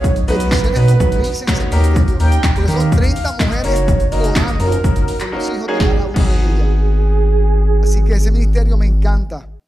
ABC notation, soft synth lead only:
X:1
M:4/4
L:1/16
Q:1/4=125
K:G#dor
V:1 name="Soft synth lead"
c2 B2 B2 B8 z2 | z2 =g4 e2 e4 d2 c2- | c2 d2 d2 A8 z2 | G z2 G12- G- |
G16 |]